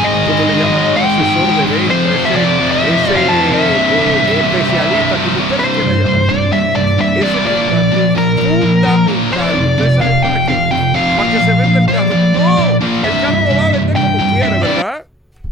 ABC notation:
X:1
M:4/4
L:1/16
Q:1/4=129
K:Cmix
V:1 name="Lead electric guitar"
_e8 g6 z2 | c3 e d3 e4 f a2 e2- | e12 z4 | c6 d2 e2 d2 e2 d2 |
d6 B8 z2 | d6 f2 g2 f2 g2 f2 | f6 d8 z2 | e6 z2 g4 e2 d2 |]
V:2 name="Distorted electric guitar" clef=bass
[_A,,_E,_A,]2 [A,,E,A,]2 [A,,E,A,]2 [A,,E,A,]2 [A,,E,A,]2 [A,,E,A,]2 [A,,E,A,]2 [A,,E,A,]2 | [F,,C,F,]2 [F,,C,F,]2 [F,,C,F,]2 [F,,C,F,]2 [F,,C,F,]2 [F,,C,F,]2 [F,,C,F,]2 [F,,C,F,]2 | [C,,G,,C,]2 [C,,G,,C,]2 [C,,G,,C,]2 [C,,G,,C,]2 [C,,G,,C,]2 [C,,G,,C,]2 [C,,G,,C,]2 [C,,G,,C,]2 | [C,,G,,C,]2 [C,,G,,]2 [C,,G,,]2 [C,,G,,]2 [C,,G,,]2 [C,,G,,]2 [C,,G,,]2 [C,,G,,C,]2 |
[B,,F,B,]2 [B,,F,]2 [B,,F,]2 [B,,F,]2 [B,,F,]2 [B,,F,]2 [B,,F,]2 [B,,F,B,]2 | [F,,C,F,]2 [F,,C,]2 [F,,C,]2 [F,,C,]2 [F,,C,]2 [F,,C,]2 [F,,C,]2 [F,,C,F,]2 | [B,,F,B,]2 [B,,F,]2 [B,,F,]2 [B,,F,]2 [B,,F,]2 [B,,F,]2 [B,,F,]2 [B,,F,B,]2 | [C,,G,,C,]2 [C,,G,,]2 [C,,G,,]2 [C,,G,,]2 [C,,G,,]2 [C,,G,,]2 [C,,G,,]2 [C,,G,,C,]2 |]